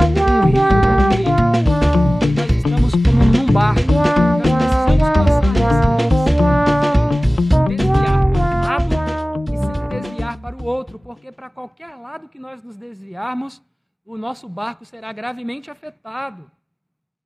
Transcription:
0.00 0.23 D#2 medium
0.00 0.21 D#3 medium
0.00 0.16 F4 loud
0.00 snare medium
0.00 ride bell medium
0.14 0.52 G4 loud
0.14 snare medium
0.14 ride bell medium
0.27 kick medium
0.27 ride bell medium
0.42 0.53 F1 medium
0.42 0.64 D#3 medium
0.53 1.21 G4 loud
0.53 snare soft
0.53 ride bell medium
0.70 0.81 A1 medium
0.70 0.80 G3 medium
0.70 ride bell medium
0.83 0.96 A#1 loud
0.83 kick medium
0.83 ride bell medium
0.98 1.20 G3 medium
0.98 muted upright bass stroke soft
0.98 kick medium
0.98 snare soft
1.10 1.35 A#1 medium
1.10 snare medium
1.10 ride bell medium
1.24 1.48 D3 medium
1.24 1.67 F4 loud
1.24 snare soft
1.24 ride bell medium
1.38 1.62 A#2 loud
1.38 ride bell medium
1.54 snare medium
1.65 1.88 D#3 medium
1.65 2.21 D4 medium
1.65 kick medium
1.65 open hi-hat medium
1.81 2.09 D2 medium
1.81 snare medium
1.93 2.16 F3 medium
1.93 ride bell medium
2.09 2.33 A#1 medium
2.21 2.44 D3 medium
2.21 snare medium
2.21 ride bell medium
2.36 snare medium
2.36 ride bell medium
2.49 2.63 A#1 medium
2.49 kick medium
2.49 ride bell medium
2.65 2.87 D3 medium
2.65 muted upright bass stroke soft
2.65 snare soft
2.77 2.91 A#1 medium
2.77 open hi-hat medium
2.93 3.03 F3 medium
2.93 muted upright bass stroke soft
3.05 3.29 F1 loud
3.05 kick loud
3.05 snare soft
3.05 ride bell medium
3.20 3.42 G3 medium
3.20 kick medium
3.20 snare soft
3.33 snare medium
3.33 ride bell medium
3.48 3.77 A#1 loud
3.48 3.70 D3 medium
3.48 snare soft
3.61 ride bell medium
3.76 4.00 F2 medium
3.76 snare medium
3.88 4.10 D#3 medium
3.88 4.45 D4 loud
3.88 kick medium
3.88 open hi-hat medium
4.04 muted upright bass stroke soft
4.04 snare medium
4.04 ride bell medium
4.16 4.30 D#2 loud
4.16 4.38 F3 loud
4.16 ride bell medium
4.44 4.68 D#2 medium
4.44 4.66 D#3 medium
4.44 4.98 C4 loud
4.44 snare medium
4.44 ride bell medium
4.59 snare medium
4.59 ride bell medium
4.72 kick medium
4.72 ride bell medium
4.87 4.98 F1 medium
4.87 5.09 D#3 medium
4.87 snare soft
4.98 5.25 D#4 loud
4.98 ride bell medium
5.14 5.26 F2 medium
5.14 5.25 G3 medium
5.14 ride bell medium
5.26 5.41 A#1 loud
5.26 5.39 D4 loud
5.26 kick loud
5.26 ride bell medium
5.43 5.65 G3 medium
5.43 muted upright bass stroke soft
5.43 kick medium
5.43 snare soft
5.54 5.80 A#1 medium
5.54 6.07 A#3 loud
5.54 snare medium
5.54 ride bell medium
5.70 5.92 D3 medium
5.70 ride bell medium
5.82 6.08 A#2 loud
5.82 ride bell medium
5.98 snare medium
6.10 6.33 D#3 medium
6.10 6.29 C4 medium
6.10 kick medium
6.10 open hi-hat medium
6.26 6.55 D2 medium
6.26 7.23 D4 loud
6.26 snare medium
6.38 6.61 F3 medium
6.38 ride bell soft
6.55 6.79 A#1 medium
6.66 6.89 D3 medium
6.66 snare medium
6.66 ride bell medium
6.81 snare medium
6.81 ride bell medium
6.94 7.08 A#1 medium
6.94 kick medium
6.94 ride bell medium
7.11 7.32 D3 medium
7.11 muted upright bass stroke soft
7.11 snare soft
7.23 7.37 A#1 medium
7.23 open hi-hat medium
7.38 7.48 F3 medium
7.38 muted upright bass stroke soft
7.50 7.64 F1 medium
7.50 7.65 D#4 medium
7.50 kick medium
7.50 closed hi-hat medium
7.66 7.88 G3 medium
7.66 muted upright bass stroke soft
7.78 8.04 F1 medium
7.78 8.32 G4 loud
7.78 snare medium
7.78 closed hi-hat medium
7.94 8.16 D3 medium
7.94 kick medium
7.94 snare soft
7.94 closed hi-hat medium
8.06 8.45 F1 medium
8.06 closed hi-hat medium
8.22 kick medium
8.34 8.56 D#3 medium
8.34 8.88 F4 loud
8.34 snare soft
8.34 open hi-hat medium
8.51 8.62 F1 medium
8.62 muted clean electric guitar stroke medium
8.62 closed hi-hat medium
8.78 8.89 F1 medium
8.78 kick medium
8.78 snare soft
8.90 9.40 D#2 medium
8.90 9.13 D#3 medium
8.90 9.43 D#4 loud
8.90 snare medium
8.90 closed hi-hat medium
9.06 snare medium
9.06 closed hi-hat medium
9.18 closed hi-hat medium
9.35 9.57 D#3 medium
9.46 9.63 A#1 medium
9.46 10.28 D4 medium
9.46 closed hi-hat medium
9.62 9.74 D2 medium
9.62 9.73 G3 medium
9.62 closed hi-hat soft
9.74 9.88 A#1 loud
9.74 kick medium
9.74 closed hi-hat medium
9.91 10.02 A#1 medium
9.91 10.13 G3 medium
10.03 muted upright bass stroke soft
10.03 snare medium
10.03 closed hi-hat soft
10.18 10.43 D2 medium
10.18 10.40 D3 medium
10.18 kick medium
10.18 snare soft
10.18 closed hi-hat soft
10.31 closed hi-hat medium
10.47 kick medium
10.59 10.73 D2 medium
10.59 10.81 D#3 medium
10.59 open hi-hat medium
10.74 muted upright bass stroke soft
10.74 closed hi-hat medium
10.87 11.12 A#2 medium
10.87 11.09 F3 medium
10.87 kick medium
10.87 snare soft
10.87 closed hi-hat medium
11.03 kick medium
11.15 11.38 D3 medium
11.15 snare medium
11.15 closed hi-hat soft
11.32 snare medium
11.43 high tom soft
11.59 11.81 D3 medium
11.71 mid tom medium
11.87 11.97 F3 medium
11.87 kick medium

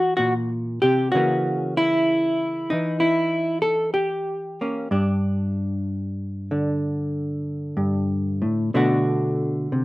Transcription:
0.00 1.11 E3 soft
0.00 0.16 F#4 medium
0.17 0.83 A#2 medium
0.17 0.33 F#4 medium
0.82 1.14 C3 medium
0.82 1.11 G4 medium
1.12 2.72 C#3 medium
1.12 2.71 E3 soft
1.12 1.77 F#4 medium
1.16 4.60 A#3 soft
1.16 2.70 C#4 soft
1.77 2.99 E4 medium
2.70 4.87 E3 medium
2.70 3.95 D#4 medium
3.00 3.61 E4 medium
3.62 3.93 A4 medium
3.94 8.74 G4 medium
4.61 4.88 A#3 soft
4.61 4.88 C#4 soft
4.91 7.76 G2 medium
4.91 8.71 D4 soft
6.51 8.73 D3 medium
7.77 8.43 G2 medium
8.42 8.74 A2 medium
8.74 9.72 B2 medium
8.74 9.85 D3 medium
8.74 9.85 A3 medium
8.74 9.85 D4 soft
8.74 9.85 F#4 medium
9.72 9.85 C3 medium

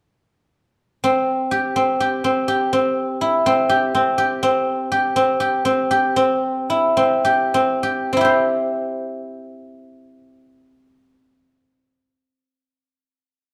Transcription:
1.04 1.75 C4 medium
1.51 2.00 G4 medium
1.76 2.24 C4 medium
2.00 2.48 G4 medium
2.24 2.72 C4 medium
2.48 3.69 G4 medium
2.73 3.46 C4 medium
3.21 5.82 E4 medium
3.46 3.94 C4 medium
3.69 4.18 G4 medium
3.95 4.42 C4 medium
4.18 4.91 G4 medium
4.43 5.16 C4 medium
4.92 5.40 G4 medium
5.16 5.65 C4 medium
5.40 5.90 G4 medium
5.65 6.16 C4 medium
5.91 7.24 G4 medium
6.16 6.96 C4 medium
6.70 8.16 E4 medium
6.97 7.54 C4 medium
7.25 7.83 G4 medium
7.54 8.12 C4 medium
7.83 8.20 G4 medium
8.13 11.45 C4 medium
8.17 11.49 E4 medium
8.21 11.53 G4 medium
8.21 11.57 C5 soft

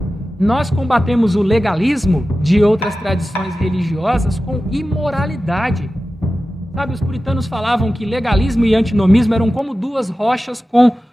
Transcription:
0.08 taiko high soft
0.20 taiko high soft
0.45 taiko low-mid medium
0.45 taiko mid medium
0.45 taiko high medium
0.59 taiko low-mid medium
0.59 taiko mid medium
0.59 taiko high soft
0.72 taiko low-mid medium
0.72 taiko mid medium
0.72 taiko high soft
0.86 taiko high soft
0.98 taiko low-mid medium
0.98 taiko mid medium
0.98 taiko high medium
1.13 taiko high soft
1.26 taiko high soft
1.38 taiko high soft
1.51 taiko low-mid medium
1.51 taiko mid medium
1.51 taiko high medium
1.65 taiko high soft
1.77 taiko high soft
1.91 taiko high soft
2.03 taiko medium
2.03 taiko low-mid medium
2.03 taiko mid medium
2.03 taiko high medium
2.17 taiko low-mid medium
2.17 taiko mid medium
2.17 taiko high soft
2.29 taiko low-mid medium
2.29 taiko mid medium
2.29 taiko high soft
2.43 taiko high soft
2.56 taiko low-mid medium
2.56 taiko mid medium
2.56 taiko high medium
2.69 taiko high soft
2.82 taiko rim medium
2.82 taiko high medium
2.96 taiko high soft
3.09 taiko low-mid medium
3.09 taiko mid medium
3.09 taiko high medium
3.22 taiko high soft
3.35 taiko rim medium
3.35 taiko high soft
3.48 taiko high soft
3.60 taiko low-mid medium
3.60 taiko mid medium
3.60 taiko high medium
3.74 taiko high soft
3.87 taiko high soft
4.00 taiko high soft
4.13 taiko medium
4.13 taiko high medium
4.26 taiko low-mid medium
4.26 taiko mid medium
4.26 taiko high soft
4.39 taiko high medium
4.52 taiko low-mid medium
4.52 taiko mid medium
4.52 taiko high soft
4.65 taiko medium
4.65 taiko high medium
4.79 taiko high soft
4.91 taiko low-mid medium
4.91 taiko mid medium
4.91 taiko high medium
5.05 taiko high soft
5.17 taiko low-mid medium
5.17 taiko mid medium
5.17 taiko high medium
5.31 taiko high soft
5.44 taiko high soft
5.57 taiko low-mid medium
5.57 taiko mid medium
5.57 taiko high soft
5.69 taiko low-mid medium
5.69 taiko mid medium
5.69 taiko high medium
5.83 taiko high soft
5.95 taiko medium
5.95 taiko high soft
6.09 taiko high soft
6.22 taiko medium
6.22 taiko low-mid medium
6.22 taiko mid medium
6.22 taiko high medium
6.35 taiko high soft
6.48 taiko high soft
6.62 taiko high soft
6.74 taiko low-mid medium
6.74 taiko mid medium
6.74 taiko high medium
6.88 taiko low-mid medium
6.88 taiko mid medium
6.88 taiko high soft
7.01 taiko low-mid medium
7.01 taiko mid medium
7.01 taiko high medium
7.14 taiko high soft
7.28 taiko low-mid medium
7.28 taiko mid medium
7.28 taiko high medium
7.41 taiko high soft
7.53 taiko high soft
7.67 taiko high soft
7.80 taiko low-mid medium
7.80 taiko mid medium
7.80 taiko high medium
7.93 taiko high soft
8.06 taiko high soft
8.19 taiko high soft
8.32 taiko medium
8.32 taiko low-mid medium
8.32 taiko mid medium
8.32 taiko high medium
8.59 taiko high medium
8.72 taiko high soft
8.84 taiko low-mid medium
8.84 taiko mid medium
8.84 taiko high medium
8.97 taiko low-mid medium
8.97 taiko mid medium
8.97 taiko high soft
9.10 taiko low-mid medium
9.10 taiko mid medium
9.10 taiko high soft
9.24 taiko high soft
9.36 taiko low-mid medium
9.36 taiko mid medium
9.36 taiko high medium
9.51 taiko high soft

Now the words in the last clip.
Nós combatemos o legalismo de outras tradições religiosas com imoralidade. Sabe, os puritanos falavam que legalismo e antinomismo eram como duas rochas com